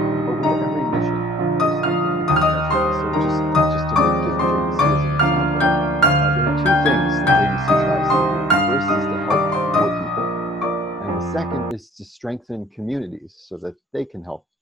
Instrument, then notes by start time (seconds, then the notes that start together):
upright piano
Already playing: A#1 A#2 D#3 G3 D#4 D#5 C6
0.43 D#3 G3 D#4 D#5 A#5
0.92 A#1 A#2
1.38 D3 F3 F4
1.60 D#5 D#6
1.83 D3 F3 F4 F5 F6
2.28 D#2 D#6
2.36 F6
2.41 D#5 D#6
2.71 D#3 G3 D#4 C5 C6
3.13 D#3 G3 D#4 A#4 A#5
3.55 D#2 D#5 D#6
3.96 F3 G#3 C4 D5 D6
4.39 F3 G#3 C4 C5 C6
4.79 D2 D5 D6
5.19 F3 A#3 D4 F5 F6
5.60 F3 A#3 D4 G5 G6
6.02 D2 F5 F6
6.46 A#3 D4
6.66 G5 G6
6.86 F3 A#3 D4 G#5 G#6
7.27 C2 G5 G6
7.68 D#3 G3 D#4 D#5 D#6
8.10 D#3 G3 D#4 C5 C6
8.50 G2 F5 F6
8.88 G3 D#4 D#5 D#6
9.30 D#3 G3 D#4 D5 D6
9.52 C5 C6
9.74 A#1 D#5 D#6
10.17 F3 A#3 A#4
10.61 F3 A#3 A#4 D5 D6
11.08 F2
11.51 A#3 A#4